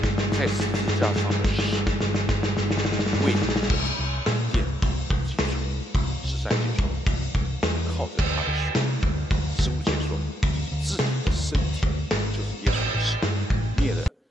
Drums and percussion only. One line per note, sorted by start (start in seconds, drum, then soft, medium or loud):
0.03 kick medium
0.03 snare loud
0.18 snare loud
0.32 snare medium
0.46 snare medium
0.60 snare medium
0.74 snare medium
0.88 snare loud
1.02 snare loud
1.16 snare medium
1.30 snare medium
1.44 kick loud
1.44 snare loud
1.59 snare loud
1.73 snare loud
1.87 kick medium
1.87 snare loud
2.01 snare loud
2.15 snare loud
2.29 kick medium
2.29 snare loud
2.43 snare loud
2.57 snare medium
2.71 snare medium
2.77 snare loud
2.85 snare loud
2.92 snare loud
2.99 snare loud
3.06 snare loud
3.13 snare loud
3.21 snare loud
3.28 snare loud
3.35 snare loud
3.42 snare loud
3.49 snare loud
3.56 snare loud
3.63 snare loud
3.70 kick loud
3.70 crash loud
4.26 snare loud
4.26 open hi-hat medium
4.54 kick loud
4.82 kick loud
4.82 open hi-hat medium
5.10 kick medium
5.39 snare loud
5.39 open hi-hat medium
5.95 kick loud
5.95 open hi-hat medium
6.51 snare loud
6.51 open hi-hat medium
6.79 kick loud
7.06 kick loud
7.06 open hi-hat medium
7.35 kick medium
7.63 snare loud
7.63 open hi-hat medium
8.19 kick loud
8.19 crash loud
8.75 snare loud
8.75 open hi-hat medium
9.03 kick medium
9.31 kick medium
9.31 open hi-hat medium
9.59 kick medium
9.87 snare loud
9.87 open hi-hat medium
10.43 kick loud
10.43 open hi-hat medium
10.99 snare loud
10.99 open hi-hat medium
11.27 kick loud
11.55 kick loud
11.55 open hi-hat medium
11.83 kick medium
12.11 snare loud
12.11 open hi-hat medium
12.67 kick loud
12.67 crash loud
13.23 snare loud
13.23 open hi-hat medium
13.50 kick loud
13.78 kick loud
13.78 open hi-hat medium